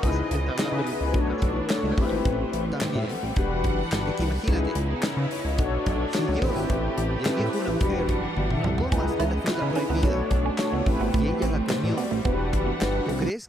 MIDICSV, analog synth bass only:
0, 0, Header, 1, 2, 480
1, 0, Start_track
1, 0, Tempo, 555556
1, 28, Time_signature, 4, 2, 24, 8
1, 11491, End_track
2, 0, Start_track
2, 0, Title_t, "Analog synth bass"
2, 0, Program_c, 0, 38
2, 28, Note_on_c, 0, 37, 102
2, 193, Note_off_c, 0, 37, 0
2, 268, Note_on_c, 0, 37, 112
2, 433, Note_off_c, 0, 37, 0
2, 508, Note_on_c, 0, 49, 49
2, 556, Note_off_c, 0, 49, 0
2, 623, Note_on_c, 0, 49, 92
2, 707, Note_off_c, 0, 49, 0
2, 869, Note_on_c, 0, 37, 97
2, 988, Note_on_c, 0, 35, 104
2, 1001, Note_off_c, 0, 37, 0
2, 1153, Note_off_c, 0, 35, 0
2, 1229, Note_on_c, 0, 35, 90
2, 1394, Note_off_c, 0, 35, 0
2, 1585, Note_on_c, 0, 37, 101
2, 1669, Note_off_c, 0, 37, 0
2, 1706, Note_on_c, 0, 33, 103
2, 1789, Note_off_c, 0, 33, 0
2, 1830, Note_on_c, 0, 32, 89
2, 1912, Note_off_c, 0, 32, 0
2, 1949, Note_on_c, 0, 33, 107
2, 2113, Note_off_c, 0, 33, 0
2, 2189, Note_on_c, 0, 33, 103
2, 2354, Note_off_c, 0, 33, 0
2, 2432, Note_on_c, 0, 45, 52
2, 2479, Note_off_c, 0, 45, 0
2, 2552, Note_on_c, 0, 45, 93
2, 2633, Note_off_c, 0, 45, 0
2, 2789, Note_on_c, 0, 33, 89
2, 2871, Note_off_c, 0, 33, 0
2, 2908, Note_on_c, 0, 28, 99
2, 3150, Note_on_c, 0, 30, 91
2, 3163, Note_off_c, 0, 28, 0
2, 3314, Note_off_c, 0, 30, 0
2, 3387, Note_on_c, 0, 31, 103
2, 3553, Note_off_c, 0, 31, 0
2, 3624, Note_on_c, 0, 36, 99
2, 3790, Note_off_c, 0, 36, 0
2, 3869, Note_on_c, 0, 37, 108
2, 4033, Note_off_c, 0, 37, 0
2, 4107, Note_on_c, 0, 37, 117
2, 4272, Note_off_c, 0, 37, 0
2, 4352, Note_on_c, 0, 49, 54
2, 4399, Note_off_c, 0, 49, 0
2, 4465, Note_on_c, 0, 49, 93
2, 4549, Note_off_c, 0, 49, 0
2, 4708, Note_on_c, 0, 37, 92
2, 4828, Note_on_c, 0, 35, 112
2, 4841, Note_off_c, 0, 37, 0
2, 4993, Note_off_c, 0, 35, 0
2, 5069, Note_on_c, 0, 35, 94
2, 5234, Note_off_c, 0, 35, 0
2, 5430, Note_on_c, 0, 37, 91
2, 5512, Note_off_c, 0, 37, 0
2, 5546, Note_on_c, 0, 33, 97
2, 5629, Note_off_c, 0, 33, 0
2, 5671, Note_on_c, 0, 32, 92
2, 5752, Note_off_c, 0, 32, 0
2, 5788, Note_on_c, 0, 33, 112
2, 5953, Note_off_c, 0, 33, 0
2, 6030, Note_on_c, 0, 33, 103
2, 6194, Note_off_c, 0, 33, 0
2, 6267, Note_on_c, 0, 45, 54
2, 6315, Note_off_c, 0, 45, 0
2, 6389, Note_on_c, 0, 45, 91
2, 6471, Note_off_c, 0, 45, 0
2, 6629, Note_on_c, 0, 33, 87
2, 6711, Note_off_c, 0, 33, 0
2, 6748, Note_on_c, 0, 28, 96
2, 6989, Note_on_c, 0, 30, 82
2, 7002, Note_off_c, 0, 28, 0
2, 7153, Note_off_c, 0, 30, 0
2, 7229, Note_on_c, 0, 31, 100
2, 7394, Note_off_c, 0, 31, 0
2, 7468, Note_on_c, 0, 36, 100
2, 7633, Note_off_c, 0, 36, 0
2, 7708, Note_on_c, 0, 37, 103
2, 7873, Note_off_c, 0, 37, 0
2, 7949, Note_on_c, 0, 37, 118
2, 8113, Note_off_c, 0, 37, 0
2, 8191, Note_on_c, 0, 49, 49
2, 8239, Note_off_c, 0, 49, 0
2, 8310, Note_on_c, 0, 49, 90
2, 8392, Note_off_c, 0, 49, 0
2, 8551, Note_on_c, 0, 37, 95
2, 8668, Note_on_c, 0, 35, 113
2, 8681, Note_off_c, 0, 37, 0
2, 8833, Note_off_c, 0, 35, 0
2, 8909, Note_on_c, 0, 35, 86
2, 9074, Note_off_c, 0, 35, 0
2, 9267, Note_on_c, 0, 37, 94
2, 9350, Note_off_c, 0, 37, 0
2, 9388, Note_on_c, 0, 33, 107
2, 9471, Note_off_c, 0, 33, 0
2, 9508, Note_on_c, 0, 32, 85
2, 9590, Note_off_c, 0, 32, 0
2, 9626, Note_on_c, 0, 33, 104
2, 9792, Note_off_c, 0, 33, 0
2, 9870, Note_on_c, 0, 33, 96
2, 10034, Note_off_c, 0, 33, 0
2, 10113, Note_on_c, 0, 45, 53
2, 10160, Note_off_c, 0, 45, 0
2, 10227, Note_on_c, 0, 45, 93
2, 10310, Note_off_c, 0, 45, 0
2, 10468, Note_on_c, 0, 33, 86
2, 10550, Note_off_c, 0, 33, 0
2, 10587, Note_on_c, 0, 28, 93
2, 10829, Note_on_c, 0, 30, 84
2, 10842, Note_off_c, 0, 28, 0
2, 10993, Note_off_c, 0, 30, 0
2, 11073, Note_on_c, 0, 31, 105
2, 11236, Note_off_c, 0, 31, 0
2, 11312, Note_on_c, 0, 36, 96
2, 11476, Note_off_c, 0, 36, 0
2, 11491, End_track
0, 0, End_of_file